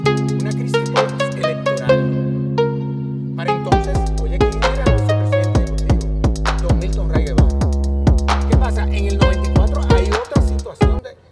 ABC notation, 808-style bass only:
X:1
M:4/4
L:1/16
Q:1/4=131
K:Dblyd
V:1 name="808-style bass" clef=bass
z16 | z16 | A,,,2 A,,,4 A,,,4 A,,6 | A,,,3 A,,,3 A,,,4 A,,,4 A,,,2 |
D,,2 D,,4 D,,4 D,,6 | D,,3 D,,3 D,,2 z2 D,,2 z2 D,,2 |]